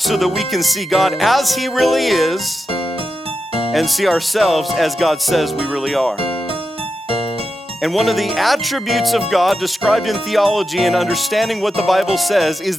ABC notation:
X:1
M:6/8
L:1/8
Q:3/8=67
K:Bbm
V:1 name="Harpsichord"
[E,,g] [Cc] c' [E,c] [CG] c | [=E,,=g] [Cc] b [F,,f] [_Ee] =a | [B,,f] [Dd] b [F,d] [DF] d | [E,,g] [Ee] b [F,,f] [Ee] =a |
[B,,f] [Dd] b [=A,,f] [Ee] c' | [B,,f] [Dd] b [F,,f] [Ee] =a | [B,,f] [Dd] b [F,d] [DF] d |]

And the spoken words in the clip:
so that we can see God as He really is and see ourselves as God says we really are. And one of the attributes of God described in theology and understanding what the Bible says is